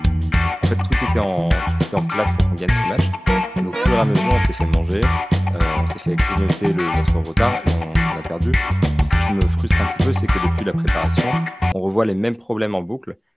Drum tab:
HH |x-x-x-x-x-x-x-x-|x-x-x-x-x-x-x-o-|x-x-x-x-x-x-x-x-|x-x-x-o-x-x-x-x-|
SD |-o--o-----oooo-o|-o-oo----o-ooo--|-o--o-----oooo-o|-o-oo----o-ooo--|
BD |o-o---o---o-----|o-o---o---o--oo-|o-o---o---o-----|o-o---o---o--oo-|

HH |x-x-x-x-x-x-x-x-|
SD |-o--o-----oooo-o|
BD |o-o---o---o-----|